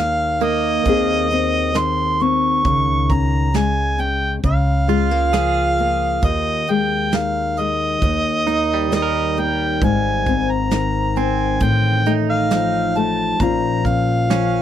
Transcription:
Already playing: D#2 D#3 A#3 F5
0.41 A#3 D#5, closed hi-hat
0.85 D#2 D#3 C4 D#4, kick, closed hi-hat
0.89 G#4
1.31 C4, closed hi-hat
1.74 D#3 C6, snare, closed hi-hat
2.20 C4 C#6, closed hi-hat
2.65 C#2 C#3, kick, closed hi-hat
3.10 C#4 A#5, kick, closed hi-hat
3.54 G#3 G#5, snare, closed hi-hat
3.98 C#4 G5, closed hi-hat
4.43 C#2 C#3 F5, kick, closed hi-hat
4.88 G#3 F4, closed hi-hat
5.11 A#3
5.33 F3 G#4, snare, closed hi-hat
5.78 A#3, closed hi-hat
6.22 D#2 D#5, kick, closed hi-hat
6.67 G#3 G5, closed hi-hat
7.12 D#3 F5, snare, closed hi-hat
7.57 G#3 D#5, closed hi-hat
8.02 D#2, kick, closed hi-hat
8.47 A#3 D#4, closed hi-hat
8.74 G3
8.91 D#3 D#5, snare, closed hi-hat
9.02 A#4
9.37 A#3 G5, closed hi-hat
9.82 G#1 G#2 G#5, kick, closed hi-hat
10.27 C4, kick, closed hi-hat
10.52 A#5
10.71 D#3, snare, closed hi-hat
11.16 C4 G#5, closed hi-hat
11.60 A1 A2 G5, kick, closed hi-hat
12.06 A3 D#4, closed hi-hat
12.30 F5
12.50 F3, snare, closed hi-hat
12.95 A3 A5, closed hi-hat
13.40 A#1 A#2 F3 C#4 F4 A#5, kick, closed hi-hat
13.85 C#4 F5, kick, closed hi-hat
14.30 F3 C#4, snare, closed hi-hat

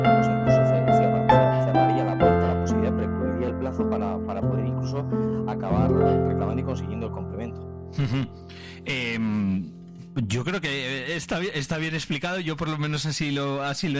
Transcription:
Already playing: C3 A4 C5 F5
0.05 A3 F5
0.46 C3 E5
0.88 A3 F5
1.29 C3 C5 E5 A5
1.74 E4 G5
2.20 F2 A4 C5 F5
2.70 A3
3.21 C4
3.79 A3
4.42 C3
5.12 A3
5.71 F2
5.77 C3
5.83 C4
5.89 G4
5.95 A4
6.01 F5

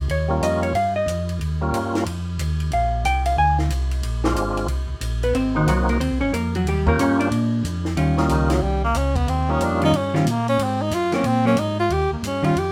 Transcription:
0.08 D#2 C#5, ride
0.28 G3 A#3 C#4 F4
0.41 F2 D#5, hi-hat pedal, ride
0.63 C#5, ride
0.73 G2 F5, ride
0.96 D#5
1.06 F2, hi-hat pedal, ride
1.29 ride
1.39 D#2, ride
1.61 G3 A#3 C#4 F4
1.72 G2, hi-hat pedal, ride
1.95 snare, ride
2.06 F2, ride
2.39 D#2, hi-hat pedal, ride
2.60 ride
2.72 A#1 F5, ride
3.05 C2 G5, hi-hat pedal, ride
3.25 F5, ride
3.37 D2 G#5
3.58 F5, snare
3.70 C2, hi-hat pedal, ride
3.91 ride
4.03 A#1, ride
4.24 G#3 C4 D4 F4, snare
4.35 G#1, hi-hat pedal, ride
4.57 ride
4.67 C2, ride
4.88 C2
5.01 A#1, hi-hat pedal, ride
5.23 B3 B4, ride
5.34 G#1 C4 C5, ride
5.55 D#3 A#3 C4 D#4 F#4
5.67 C2 F#3 F#4, hi-hat pedal, ride
5.89 A#3 A#4, ride
5.99 D#2 C4 C5, ride
6.11 C2
6.21 G#1 C#4 C#5
6.32 F2 A#3 A#4, hi-hat pedal, ride
6.55 F#3 F#4, ride
6.65 D#2 G3 G4, ride
6.86 A#3 C#4 F4 G4 A#4, kick
6.98 G2 C#4 C#5, hi-hat pedal, ride
7.20 D4 D5, ride
7.31 A#2, ride
7.64 F2, hi-hat pedal, ride
7.85 snare
7.97 D#2 D#3 G3 C#4 F4, ride
8.17 G3 A#3 C#4 D#4 F4, snare
8.29 C#2 D#3, hi-hat pedal, ride
8.49 F#3, snare, ride
8.62 C2 G3
8.84 A#3
8.94 C#2 C#4, hi-hat pedal, ride
9.16 B3, kick, ride
9.27 D#2 C4, ride
9.49 G3 A#3 C#4 D#4 F4
9.60 F2, hi-hat pedal, ride
9.64 D4
9.81 D#3 G3 C#4 D#4 F4, ride
9.92 G2, ride
9.97 C#4
10.14 D#3 F3 G3 C#4 F4, snare
10.25 A#2, hi-hat pedal, ride
10.30 A#3
10.48 C#4, ride
10.59 G#2, ride
10.63 C4
10.82 D#4
10.91 F#2 F4, hi-hat pedal, ride
11.12 F#3 A#3 C4 C#4, snare, ride
11.24 A#2 C4, ride
11.45 F#3 A#3 C4 C#4
11.57 G#2 D#4, hi-hat pedal, ride
11.79 F4
11.89 D#2 G4, ride
12.10 D#2 A#3
12.22 G2, hi-hat pedal, ride
12.27 C#4
12.42 G2 D#3 G3 C#4 F4, ride
12.55 F2 G4, ride

